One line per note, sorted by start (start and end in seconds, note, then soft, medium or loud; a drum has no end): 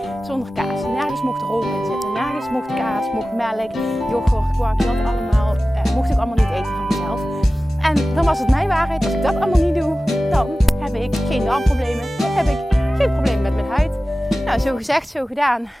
0.00 1.04 G2 medium
0.00 2.12 G4 medium
0.00 2.12 B4 medium
0.00 2.13 D5 medium
0.00 0.29 F5 medium
0.56 0.82 D3 medium
0.56 0.82 G3 medium
0.56 0.82 B3 medium
0.56 0.81 G4 medium
0.56 0.63 A5 medium
0.62 0.82 G5 medium
0.82 1.09 B3 soft
0.82 1.08 G4 medium
0.82 1.11 A5 medium
1.09 1.60 D3 medium
1.09 1.91 B5 loud
1.62 1.88 D3 medium
1.62 1.88 G3 medium
1.62 1.88 B3 medium
1.62 1.88 G4 loud
1.89 2.15 B3 soft
1.89 2.15 G4 medium
1.89 2.44 C6 loud
2.16 3.16 C3 medium
2.16 4.25 G4 medium
2.16 2.36 B4 medium
2.16 2.43 D5 medium
2.36 4.25 C5 medium
2.42 4.26 E5 medium
2.42 2.70 A5 medium
2.68 2.94 E3 medium
2.68 2.94 G3 medium
2.68 2.95 C4 medium
2.68 2.94 E4 medium
2.68 3.22 G5 medium
2.95 3.21 C4 soft
2.95 3.21 E4 medium
3.21 4.22 G2 medium
3.21 3.74 E5 medium
3.74 3.99 E3 medium
3.74 4.00 G3 medium
3.74 4.00 C4 medium
3.74 3.99 E4 medium
4.00 4.27 C4 soft
4.00 4.26 E4 medium
4.00 4.81 A5 medium
4.27 5.13 F1 medium
4.27 kick loud
4.27 closed hi-hat medium
4.54 closed hi-hat medium
4.79 5.05 F3 medium
4.79 5.05 A3 medium
4.79 5.05 C4 medium
4.79 5.05 F4 medium
4.79 5.05 G4 medium
4.79 6.37 C5 medium
4.79 5.02 E5 medium
4.79 4.85 G5 medium
4.79 snare loud
4.79 closed hi-hat medium
4.84 5.35 F5 medium
5.02 6.37 A4 medium
5.02 6.37 F5 medium
5.06 5.32 C4 medium
5.06 5.31 F4 medium
5.06 closed hi-hat medium
5.32 6.18 C2 medium
5.32 5.83 E2 medium
5.32 5.60 D5 medium
5.32 kick loud
5.32 closed hi-hat medium
5.59 5.87 E5 medium
5.59 closed hi-hat medium
5.85 6.36 F2 medium
5.85 6.37 F5 medium
5.85 snare loud
5.85 closed hi-hat medium
6.12 kick medium
6.12 closed hi-hat medium
6.38 7.23 G1 medium
6.38 7.39 G2 medium
6.38 6.63 A4 medium
6.38 6.59 C5 medium
6.38 12.69 D5 medium
6.38 6.66 G5 loud
6.38 kick loud
6.38 closed hi-hat medium
6.59 12.69 B4 medium
6.63 12.68 G4 medium
6.63 7.44 B5 loud
6.63 closed hi-hat medium
6.91 7.41 D3 medium
6.91 7.41 G3 medium
6.91 7.42 B3 medium
6.91 7.42 G4 medium
6.91 snare loud
6.91 closed hi-hat medium
7.17 closed hi-hat medium
7.43 8.29 D2 medium
7.43 7.95 D3 medium
7.43 kick loud
7.43 closed hi-hat medium
7.70 closed hi-hat medium
7.96 8.21 D3 medium
7.96 8.22 G3 medium
7.96 8.22 B3 medium
7.96 8.21 G4 medium
7.96 snare loud
7.96 closed hi-hat medium
8.23 8.49 B3 soft
8.23 8.48 G4 medium
8.23 9.03 G5 loud
8.23 kick medium
8.23 closed hi-hat medium
8.49 9.34 G1 medium
8.49 9.50 G2 medium
8.49 kick loud
8.49 closed hi-hat medium
8.75 closed hi-hat medium
9.01 9.52 D3 medium
9.01 9.52 G3 medium
9.01 9.53 B3 medium
9.01 9.53 G4 loud
9.01 9.56 E5 loud
9.01 snare loud
9.01 closed hi-hat medium
9.28 closed hi-hat medium
9.55 10.40 D2 medium
9.55 10.06 D3 medium
9.55 9.83 D5 medium
9.55 kick loud
9.55 closed hi-hat medium
9.81 10.09 E5 medium
9.81 closed hi-hat medium
10.07 10.33 D3 medium
10.07 10.33 G3 medium
10.07 10.34 B3 medium
10.07 10.33 G4 loud
10.07 10.62 D5 loud
10.07 snare loud
10.07 closed hi-hat medium
10.34 10.60 B3 soft
10.34 10.60 G4 medium
10.34 kick medium
10.34 closed hi-hat medium
10.60 11.46 G1 medium
10.60 11.61 G2 medium
10.60 12.19 B4 medium
10.60 kick loud
10.60 closed hi-hat medium
10.87 closed hi-hat medium
11.12 11.38 D3 medium
11.12 11.39 G3 medium
11.12 11.39 B3 medium
11.12 11.38 G4 medium
11.12 snare loud
11.12 closed hi-hat medium
11.39 11.66 B3 medium
11.39 11.65 G4 medium
11.39 closed hi-hat medium
11.48 11.83 G5 medium
11.66 12.52 D2 medium
11.66 12.17 D3 medium
11.66 kick loud
11.66 closed hi-hat medium
11.84 12.01 D5 medium
11.93 closed hi-hat medium
12.02 12.21 A4 medium
12.19 12.44 D3 medium
12.19 12.45 G3 medium
12.19 12.45 B3 medium
12.19 12.58 G4 medium
12.19 12.44 G4 medium
12.19 12.44 G5 loud
12.19 snare loud
12.19 closed hi-hat medium
12.45 12.72 B3 soft
12.45 12.71 G4 medium
12.45 12.70 F5 medium
12.45 kick medium
12.45 closed hi-hat medium
12.71 13.58 C2 medium
12.71 13.73 C3 medium
12.71 14.79 G4 medium
12.71 12.92 B4 medium
12.71 12.98 D5 medium
12.71 12.97 E5 loud
12.71 kick loud
12.71 closed hi-hat medium
12.92 14.79 C5 medium
12.98 14.79 E5 medium
12.98 13.48 E5 medium
13.25 13.50 E3 medium
13.25 13.51 G3 medium
13.25 13.51 C4 medium
13.25 13.50 E4 medium
13.25 snare loud
13.25 closed hi-hat medium
13.51 13.78 C4 soft
13.51 13.77 E4 soft
13.51 13.77 C5 medium
13.78 14.64 G1 medium
13.78 14.79 G2 medium
13.78 14.03 C5 medium
13.78 kick loud
13.78 closed hi-hat medium
14.05 14.54 D5 medium
14.31 14.56 E3 medium
14.31 14.57 G3 medium
14.31 14.57 C4 medium
14.31 14.56 E4 medium
14.31 snare loud
14.31 closed hi-hat medium
14.57 14.79 C4 soft
14.57 14.79 E4 medium
14.57 14.79 C5 medium
14.57 kick medium
14.57 closed hi-hat medium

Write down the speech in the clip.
zonder kaas. Nergens mocht room in zitten, nergens mocht kaas, mocht melk, yoghurt, kwark, dat allemaal. Uh, mocht ik allemaal niet eten van mezelf. En dan was het mijn waarheid, als ik dat allemaal niet doe, dan heb ik geen darmproblemen en heb ik geen probleem met mijn huid. Nou, zo gezegd, zo gedaan.